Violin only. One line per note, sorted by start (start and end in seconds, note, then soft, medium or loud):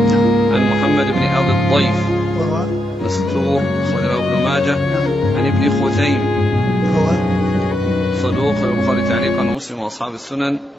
0.00 0.56 A#4 medium
0.55 1.15 G#4 medium
1.16 2.35 F4 medium
3.00 3.29 A#4 soft
3.27 3.57 B4 soft
3.58 4.19 C#5 soft
4.17 4.48 D#5 soft
4.46 4.75 C#5 soft
4.76 5.08 C#5 soft
5.06 5.37 A#4 soft
5.36 7.73 G#4 soft
7.71 8.34 B4 soft
8.33 9.55 C#5 soft